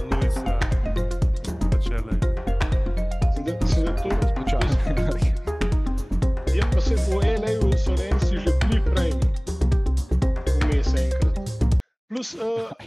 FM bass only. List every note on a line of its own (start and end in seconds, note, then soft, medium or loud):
0.11 0.18 F1 loud
0.47 0.77 F1 loud
0.86 1.23 F1 medium
1.22 1.31 C2 medium
1.61 1.75 F1 loud
1.86 2.00 F1 medium
2.11 2.18 F1 medium
2.47 2.77 F1 loud
2.86 3.24 F1 medium
3.22 3.31 C2 medium
3.61 3.75 F1 loud
3.86 4.00 F1 medium
4.11 4.18 F1 loud
4.47 4.77 F1 loud
4.86 5.24 F1 medium
5.22 5.31 C2 medium
5.61 5.75 F1 loud
5.86 6.00 F1 medium
6.11 6.18 F1 medium
6.47 6.77 C2 loud
6.86 7.24 C2 medium
7.22 7.31 G1 medium
7.62 7.75 C2 loud
7.86 8.00 C2 medium
8.11 8.18 C2 loud
8.47 8.77 C2 loud
8.86 9.24 C2 medium
9.22 9.31 G1 medium
9.61 9.75 C2 loud
9.86 10.00 C2 medium
10.11 10.18 C2 loud
10.47 10.77 C2 loud
10.86 11.24 C2 medium
11.22 11.31 G1 medium
11.61 11.75 C2 loud